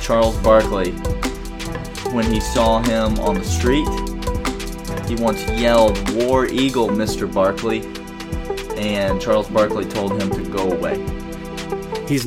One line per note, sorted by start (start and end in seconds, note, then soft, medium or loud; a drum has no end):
0.00 0.23 D1 loud
0.00 6.84 E3 medium
0.00 3.62 E4 medium
0.00 0.40 G4 medium
0.00 6.84 G4 medium
0.00 0.40 B4 medium
0.04 closed hi-hat medium
0.14 cross-stick medium
0.24 0.43 E1 loud
0.24 open hi-hat medium
0.41 0.63 E1 loud
0.41 3.00 G3 medium
0.41 3.02 B3 medium
0.41 3.63 B4 medium
0.41 0.63 B4 loud
0.41 0.82 B5 loud
0.41 closed hi-hat medium
0.47 3.04 E4 medium
0.64 1.03 D1 loud
0.64 0.83 G4 medium
0.64 closed hi-hat medium
0.85 closed hi-hat medium
1.05 1.97 E1 loud
1.05 1.23 B4 medium
1.05 closed hi-hat medium
1.24 2.01 G4 medium
1.24 cross-stick medium
1.24 snare loud
1.24 clap medium
1.24 closed hi-hat medium
1.45 closed hi-hat medium
1.65 1.82 B1 loud
1.65 1.82 G2 medium
1.65 1.82 E3 loud
1.65 closed hi-hat medium
1.75 cross-stick loud
1.85 closed hi-hat medium
1.95 2.12 G2 loud
1.95 closed hi-hat medium
2.05 2.24 G4 loud
2.05 2.82 A5 loud
2.05 closed hi-hat medium
2.10 2.25 E1 loud
2.25 2.47 E1 loud
2.25 2.44 A4 medium
2.25 closed hi-hat soft
2.30 closed hi-hat medium
2.35 closed hi-hat medium
2.41 closed hi-hat medium
2.46 2.65 B1 loud
2.46 closed hi-hat medium
2.56 snare medium
2.66 3.04 E1 loud
2.66 2.84 B4 medium
2.66 closed hi-hat medium
2.85 3.24 B4 medium
2.85 cross-stick medium
2.85 snare loud
2.85 clap medium
2.85 closed hi-hat medium
2.91 closed hi-hat medium
2.96 closed hi-hat medium
3.01 3.62 G3 soft
3.01 closed hi-hat soft
3.06 3.45 E1 loud
3.06 3.65 B3 soft
3.06 3.67 E4 medium
3.06 closed hi-hat soft
3.16 closed hi-hat medium
3.26 3.64 A4 medium
3.26 3.45 G5 medium
3.26 closed hi-hat medium
3.36 cross-stick medium
3.46 3.66 E2 loud
3.46 3.66 F#5 medium
3.46 open hi-hat medium
3.63 3.86 E1 loud
3.63 6.83 G3 medium
3.63 6.85 B3 medium
3.63 6.85 E4 medium
3.63 3.85 B4 medium
3.63 6.85 B4 loud
3.63 4.04 B5 loud
3.63 closed hi-hat medium
3.70 6.86 E4 medium
3.86 4.25 E1 loud
3.86 4.05 G4 medium
3.86 closed hi-hat medium
4.07 closed hi-hat medium
4.27 5.44 E1 loud
4.27 4.45 B4 medium
4.27 closed hi-hat medium
4.46 5.23 G4 medium
4.46 cross-stick medium
4.46 snare loud
4.46 clap medium
4.46 closed hi-hat medium
4.67 closed hi-hat medium
4.87 5.04 B1 loud
4.87 5.04 G2 loud
4.87 5.04 E3 loud
4.87 closed hi-hat medium
4.97 cross-stick loud
5.07 closed hi-hat medium
5.17 closed hi-hat medium
5.28 5.46 G4 loud
5.28 6.04 G5 loud
5.28 closed hi-hat medium
5.48 5.86 E1 loud
5.48 5.66 A4 medium
5.48 closed hi-hat medium
5.68 closed hi-hat medium
5.74 snare medium
5.74 closed hi-hat medium
5.81 closed hi-hat medium
5.88 6.07 E1 loud
5.88 6.07 B4 medium
5.88 closed hi-hat medium
6.07 6.85 G4 medium
6.07 cross-stick medium
6.07 snare loud
6.07 clap medium
6.07 closed hi-hat medium
6.28 closed hi-hat medium
6.49 closed hi-hat medium
6.58 cross-stick medium
6.69 open hi-hat medium
6.85 12.13 E3 medium
6.85 9.45 G3 medium
6.85 9.46 B3 medium
6.85 12.13 E4 medium
6.85 12.13 G4 medium
6.85 10.07 B4 medium
6.85 7.07 B4 loud
6.92 9.48 E4 medium
7.09 7.27 G4 medium
7.49 7.68 B4 medium
7.69 8.46 G4 medium
8.50 8.68 G4 loud
8.70 8.88 A4 medium
9.10 9.29 B4 medium
9.30 9.68 B4 medium
9.49 10.06 G3 soft
9.49 10.09 B3 soft
9.49 10.11 E4 medium
9.70 10.08 A4 medium
10.07 12.13 G3 medium
10.07 12.13 B3 medium
10.07 10.29 B4 loud
10.07 12.13 B4 loud
10.14 12.13 E4 medium
10.31 10.49 G4 medium
10.71 10.90 B4 medium
10.91 11.68 G4 medium
11.72 11.90 G4 loud
11.92 12.11 A4 medium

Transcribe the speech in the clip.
Charles Barkley when he saw him on the street. He once yelled, "War Eagle, Mr. Barkley," and Charles Barkley told him to go away. He's